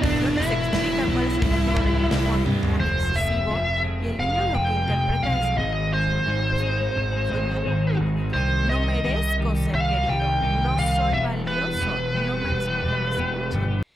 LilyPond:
<<
  \new Staff \with { instrumentName = "Lead electric guitar" } { \time 4/4 \key c \major \tempo 4 = 87 <d' d''>8 <e' e''>2. r8 | \key f \lydian c''8 e''4 r8 f''8 g''4 f''8 | dis''8 bis'2. r8 | c''8 ees''4 r8 f''8 g''4 f''8 |
e''8 b'2. r8 | }
  \new Staff \with { instrumentName = "Clean electric guitar" } { \time 4/4 \key c \major r1 | \key f \lydian <f, c f aes c' aes'>8 <f aes c' aes'>8 <f, c f aes c' aes'>8 <f aes c' aes'>16 <f aes c' aes'>8 <f aes c' aes'>16 <f aes c' aes'>8 <f, c f aes c' aes'>16 <f aes c' aes'>16 <f aes c' aes'>16 <f aes c' aes'>16 | <gis, dis gis bis dis' gis'>8 <gis bis dis' gis'>8 <gis, dis gis bis dis' gis'>8 <gis bis dis' gis'>16 <gis bis dis' gis'>8 <gis bis dis' gis'>16 <gis bis dis' gis'>8 <gis, dis gis bis dis' gis'>16 <gis bis dis' gis'>16 <gis bis dis' gis'>16 <gis bis dis' gis'>16 | <c ees g ees' g'>8 <ees g ees' g'>8 <c ees g ees' g'>8 <ees g ees' g'>16 <g ees' g'>8 <g ees' g'>16 <ees g ees' g'>8 <c ees g ees' g'>16 <g ees' g'>16 <ees g ees' g'>16 <g ees' g'>16 |
<e, b, e g b g'>8 <e g b g'>8 <e, b, e g b g'>8 <e g b g'>16 <e g b g'>8 <e g b g'>16 <e g b g'>8 <e, b, e g b g'>16 <e g b g'>16 <e g b g'>16 <e g b g'>16 | }
  \new Staff \with { instrumentName = "Overdriven electric guitar" } { \clef bass \time 4/4 \key c \major <e, b, e>4 <e, b, e>8 <e, b, e>8 <c g c'>4 <c g c'>8 <c g c'>8 | \key f \lydian r1 | r1 | r1 |
r1 | }
  \new Staff \with { instrumentName = "Picked electric bass" } { \clef bass \time 4/4 \key c \major e,,8 e,,8 e,,8 b,,8 c,8 c,8 c,8 g,8 | \key f \lydian f,,4 f,,4 f,,8 f,,8 f,,8 b,,8 | gis,,4 gis,,4 gis,,8 gis,,8 gis,,8 gis,,8 | c,4 c,4 c,8 c,8 c,8 c,8 |
e,,4 e,,4 e,,8 e,,8 e,,8 g,,8 | }
  \new DrumStaff \with { instrumentName = "Drums" } \drummode { \time 4/4 <hho bd>4 <hho sn>4 <hho bd>8 bd8 <hho sn>8 tommh16 tomfh16 | r4 r4 r4 r4 | r4 r4 r4 r4 | r4 r4 r4 r4 |
r4 r4 r4 r4 | }
>>